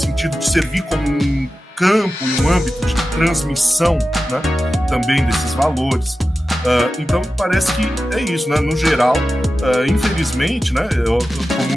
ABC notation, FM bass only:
X:1
M:4/4
L:1/16
Q:1/4=102
K:C#dor
V:1 name="FM bass" clef=bass
C,,3 G,,,3 G,,,2 z8 | G,,,3 G,,,6- G,,, G,,,4 D,,2- | D,,3 D,,6- D,, D,,6 | B,,,3 B,,,6- B,,, B,,,4 C,,2- |
C,,3 C,,6- C,, C,,6 |]